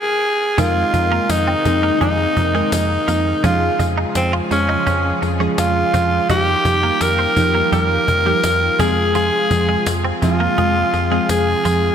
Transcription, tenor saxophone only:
0.00 0.60 G#4 loud
0.59 1.32 F4 loud
1.31 2.02 D#4 loud
2.02 2.69 D#4 loud
2.73 3.40 D#4 medium
3.45 3.86 F4 medium
4.17 4.33 C4 medium
4.52 5.19 C#4 medium
5.59 6.26 F4 loud
6.30 7.03 G4 loud
7.02 7.73 A#4 loud
7.73 8.82 A#4 loud
8.81 9.15 G#4 loud
9.16 9.92 G#4 loud
10.23 11.26 F4 loud
11.31 11.95 G#4 loud

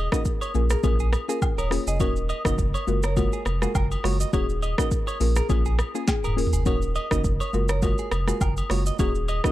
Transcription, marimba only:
0.13 0.24 A#4 medium
0.55 0.68 A#4 medium
0.71 0.82 G#4 medium
0.84 0.98 A#4 medium
1.29 1.40 A#4 medium
1.58 1.69 C#5 medium
1.88 1.99 D#5 medium
2.01 2.14 A#4 loud
2.46 2.57 A#4 medium
2.88 3.02 A#4 medium
3.04 3.15 C#5 medium
3.17 3.31 A#4 medium
3.63 3.73 A#4 medium
4.34 4.47 G#4 medium
4.79 4.90 A#4 medium
5.21 5.34 A#4 medium
5.37 5.48 G#4 medium
6.08 6.22 G#4 medium
6.38 6.51 A#4 medium
6.67 6.80 A#4 medium
7.12 7.23 A#4 medium
7.54 7.68 A#4 medium
7.70 7.81 C#5 medium
7.83 7.97 A#4 loud
8.28 8.39 A#4 medium
9.00 9.13 G#4 loud
9.45 9.51 A#4 medium

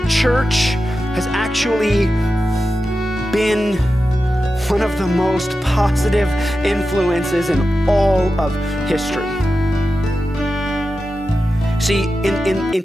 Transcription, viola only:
0.05 0.67 E4 medium
1.00 1.63 C#4 medium
1.62 1.94 D4 medium
1.92 2.54 E4 medium
2.87 3.52 F#4 medium
4.76 5.04 D4 medium
5.07 5.39 E4 medium
5.38 5.68 F#4 medium
5.69 7.25 D4 medium
7.24 7.57 F#4 medium
7.56 8.17 E4 medium
8.49 9.12 D4 medium
9.11 9.43 F#4 medium
9.42 10.04 E4 medium
10.36 11.03 D4 medium
12.26 12.54 D4 medium
12.57 12.73 E4 medium

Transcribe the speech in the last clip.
church has actually been one of the most positive influences in all of history. See, in, in, in